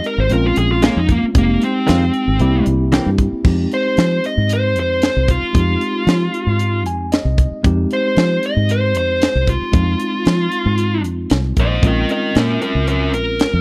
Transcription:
Already playing: tine electric piano G#3 C4 D#4 G4
0.04 lead electric guitar A#4, closed hi-hat
0.18 fingered electric bass G#1, lead electric guitar C5
0.29 fingered electric bass A#1, tine electric piano G#3 C4 C#4 F4, lead electric guitar A#4, closed hi-hat
0.46 lead electric guitar F4
0.56 fingered electric bass A#1, lead electric guitar G#4, closed hi-hat
0.72 lead electric guitar F4
0.82 clean electric guitar G#3 C#4 F4, lead electric guitar A#3, snare, closed hi-hat
0.97 fingered electric bass F2, lead electric guitar D#4
1.09 lead electric guitar A#3, kick, closed hi-hat
1.23 muted fingered electric bass stroke
1.35 fingered electric bass F1, tine electric piano G#3 C4 D#4 G4, lead electric guitar A#3, kick, closed hi-hat
1.62 lead electric guitar C4, closed hi-hat
1.87 fingered electric bass F2, clean electric guitar D#3 G#3 C4 F4, snare, closed hi-hat
2.14 closed hi-hat
2.28 fingered electric bass G#1
2.39 fingered electric bass C2, tine electric piano A#3 C4 E4 G4, closed hi-hat
2.66 fingered electric bass C2, closed hi-hat
2.92 clean electric guitar E3 A#3 C4 G4, snare, closed hi-hat
3.06 fingered electric bass G2
3.18 kick, closed hi-hat
3.32 muted fingered electric bass stroke
3.44 fingered electric bass F2, tine electric piano G#3 C4 D#4 G4, kick, crash
3.72 lead electric guitar C5, closed hi-hat
3.97 fingered electric bass F3, snare, closed hi-hat
4.24 lead electric guitar D#5, closed hi-hat
4.37 fingered electric bass G#2
4.49 closed hi-hat
4.53 lead electric guitar C5
4.76 fingered electric bass F2, lead electric guitar C5, closed hi-hat
5.02 snare, closed hi-hat
5.16 fingered electric bass C2
5.28 lead electric guitar F4, kick, closed hi-hat
5.42 muted fingered electric bass stroke
5.53 fingered electric bass F2, tine electric piano G#3 C4 D#4 G4, kick, closed hi-hat
5.81 closed hi-hat
6.07 fingered electric bass F3, snare, closed hi-hat
6.34 closed hi-hat
6.47 fingered electric bass G#2
6.59 closed hi-hat
6.86 fingered electric bass F2, tine electric piano G#5, closed hi-hat
7.12 tine electric piano D#5, snare, closed hi-hat
7.25 fingered electric bass C2
7.38 kick, closed hi-hat
7.51 muted fingered electric bass stroke
7.63 fingered electric bass F2, tine electric piano G#3 C4 D#4 G4, kick, closed hi-hat
7.91 lead electric guitar C5, closed hi-hat
8.17 fingered electric bass F3, snare, closed hi-hat
8.43 lead electric guitar D#5, closed hi-hat
8.56 fingered electric bass G#2
8.69 lead electric guitar C5, closed hi-hat
8.95 fingered electric bass F2, lead electric guitar C5, closed hi-hat
9.22 snare, closed hi-hat
9.35 fingered electric bass C2
9.47 lead electric guitar F4, kick, closed hi-hat
9.61 muted fingered electric bass stroke
9.72 fingered electric bass F2, tine electric piano G#3 C4 D#4 F4, kick, closed hi-hat
10.00 closed hi-hat
10.25 fingered electric bass F3, snare, closed hi-hat
10.52 closed hi-hat
10.66 fingered electric bass G#2
10.78 closed hi-hat
11.04 fingered electric bass F2, closed hi-hat
11.30 fingered electric bass C2, snare, closed hi-hat
11.57 fingered electric bass A#1, lead electric guitar C5 D#5, kick, closed hi-hat
11.82 fingered electric bass A#1, tine electric piano G#3 C4 C#4 F4, kick, closed hi-hat
11.87 lead electric guitar A#4 D#5
12.09 lead electric guitar A#4 D#5, closed hi-hat
12.35 fingered electric bass A#2, lead electric guitar C#4 A#4, snare, closed hi-hat
12.62 lead electric guitar C#4 A#4, closed hi-hat
12.75 fingered electric bass C#2
12.87 lead electric guitar C#4 A#4, closed hi-hat
13.14 fingered electric bass A#1, lead electric guitar A#4, closed hi-hat
13.39 snare, closed hi-hat
13.53 fingered electric bass F2

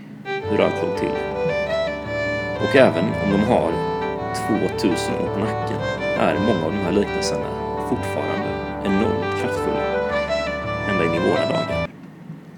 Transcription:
0.25 fiddle G4
0.42 harp G2, harmonium G2 D3, fiddle A4
0.61 harp G3 A3 B3, fiddle G4
0.77 harp G3 A3 B3, fiddle B4
0.95 harp D2, fiddle A4
1.15 harp G3 A3 B3, fiddle G4
1.32 harp G3 A3 B3, fiddle B4
1.49 harp D2, fiddle D5
1.68 harp F#3 A3 D4, fiddle E5
1.86 harp F#3 A3 D4, fiddle D5
2.04 harp A2, fiddle D5
2.23 harp F#3 A3 D4
2.39 harp F#3 A3 D4
2.57 harp A2, fiddle C5
2.76 harp E3 A3 C4, fiddle E5
2.93 harp E3 A3 C4, fiddle E5
3.10 harp E2, fiddle D5
3.31 harp E3 A3 C4, fiddle C5
3.46 harp E3 A3 C4, fiddle B4
3.64 harp D2, fiddle A4
3.85 harp F#3 A3 D4
4.01 harp F#3 A3 D4, fiddle G4
4.18 harp A2, fiddle F#4
4.38 harp F#3 A3 D4
4.54 harp F#3 A3 D4, fiddle G4
4.72 harp D2, harmonium G2 D3, fiddle A4
4.91 harp F#3 A3 D4, fiddle G4
5.08 harp F#3 A3 D4, fiddle B4
5.26 harp A2, fiddle A4
5.45 harp F#3 A3 D4, fiddle F#4
5.62 harp F#3 A3 D4, fiddle A4
5.80 harp C2, fiddle C5
5.98 harp G3 C4 E4, fiddle D5
6.16 harp G3 C4 E4, fiddle C5
6.33 harp G2, fiddle C5
6.53 harp G3 C4 E4
6.69 harp G3 C4 E4, fiddle G4
6.86 harp D2, fiddle A4
7.06 harp F#3 A3 D4, fiddle G4
7.23 harp F#3 A3 D4, fiddle B4
7.41 harp A2, fiddle A4
7.60 harp F#3 A3 D4
7.77 harp F#3 A3 D4, fiddle F#4
7.93 harp G2, fiddle G4
8.15 harp G3 B3 D4, fiddle G4 A4
8.32 harp G3 B3 D4
8.38 fiddle F#4 G4
8.48 harp D2
8.67 harp G3 B3 D4
8.84 harp G3 B3 D4, accordion G4, fiddle G4
9.01 harmonium G2 D3, harp G2, accordion A4, fiddle A4
9.21 harp G3 A3 B3, accordion G4, fiddle G4
9.38 harp G3 A3 B3, accordion B4, fiddle B4
9.55 harp D2, accordion A4, fiddle A4
9.74 harp G3 A3 B3, fiddle G4
9.91 harp G3 A3 B3, fiddle B4, accordion B4
10.09 harp D2, accordion D5, fiddle D5
10.27 harp F#3 A3 D4, fiddle E5, accordion E5
10.46 harp F#3 A3 D4, fiddle D5, accordion D5
10.63 harp A2, fiddle D5, accordion D5
10.79 harp F#3 A3
10.85 harp D4
10.99 harp F#3 A3 D4
11.16 harp A2, fiddle C5, accordion C5
11.32 harp E3 A3 C4, accordion F#5
11.36 accordion E5, fiddle E5
11.50 harp E3 A3, fiddle E5
11.54 harp C4, accordion E5
11.70 harp E2, accordion D5, fiddle D5

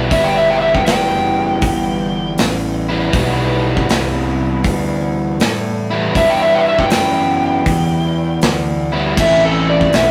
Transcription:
Already playing: overdriven electric guitar G3 B3 E4
0.10 fingered electric bass G1, overdriven electric guitar E3 G3 B3 E4, electric slide guitar E5, kick, open hi-hat
0.24 electric slide guitar G5
0.37 electric slide guitar E5
0.50 electric slide guitar G5
0.62 electric slide guitar E5
0.75 electric slide guitar G5, kick
0.86 fingered electric bass F#1, electric slide guitar G5, snare, open hi-hat
1.62 fingered electric bass G1, kick, open hi-hat
2.38 fingered electric bass A1, snare, open hi-hat
2.89 overdriven electric guitar E3 G3 B3 E4
3.12 fingered electric bass B1, overdriven electric guitar E3 G3 B3 E4, kick, open hi-hat
3.77 kick
3.89 fingered electric bass C2, snare, open hi-hat
4.64 fingered electric bass D2, kick, open hi-hat
5.40 fingered electric bass A2, snare, open hi-hat
5.91 overdriven electric guitar E3 G3 B3 E4
6.14 fingered electric bass G2, overdriven electric guitar E3 G3 B3 E4, electric slide guitar E5, kick, open hi-hat
6.30 electric slide guitar G5
6.42 electric slide guitar E5
6.55 electric slide guitar G5
6.68 electric slide guitar E5
6.79 electric slide guitar G5, kick
6.90 fingered electric bass F#2, electric slide guitar G5, snare, open hi-hat
7.66 fingered electric bass E2, kick, open hi-hat
8.42 fingered electric bass D2, snare, open hi-hat
8.92 overdriven electric guitar E3 G3 B3 E4
9.17 fingered electric bass A1, overdriven electric guitar A2 E3 A3 C4 E4, electric slide guitar E5, kick, crash
9.45 electric slide guitar A4
9.69 electric slide guitar D5
9.81 kick
9.93 fingered electric bass B1, electric slide guitar E5, snare, open hi-hat

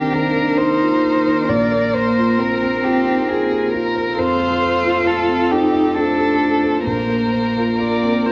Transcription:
Already playing: upright piano C2 C4 D#4 A#4 C5, ambient pad D#3 A#3 C5, cello D4, violin G4, viola A#4
0.14 upright piano D#3, violin A#4
0.36 upright piano D4
0.58 cello D#4, upright piano D#4, violin C5
0.81 upright piano F4
1.05 upright piano D#4
1.26 upright piano C5
1.49 upright piano A#1, cello A#3, ambient pad F4, violin D5
1.72 upright piano A#4
1.94 violin C5, upright piano C5
2.17 upright piano F4
2.38 cello C4, violin A#4, upright piano A#4
2.63 upright piano C4
2.84 upright piano F4, violin G4
3.28 upright piano F4, violin G#4
3.51 upright piano G4
3.72 upright piano F4, violin A#4
3.95 upright piano C5
4.16 upright piano F2, ambient pad A3 C5, cello F4, viola A4, violin C5
4.40 upright piano A4
4.62 upright piano C5
4.84 upright piano F4
5.06 upright piano A4, violin A4
5.29 upright piano C4
5.50 cello D#4, upright piano F4, violin G4
5.72 upright piano D#4
5.95 cello D4, upright piano F4, violin A4
6.18 upright piano G4
6.41 upright piano F4
6.63 upright piano C5
6.86 upright piano A#1, ambient pad A#3 F4, cello A#3, violin A#4, viola C5
7.10 upright piano A#4
7.33 upright piano C5
7.56 upright piano F4
7.79 upright piano A#4, viola D5
8.02 upright piano C4
8.26 upright piano F4, viola C5

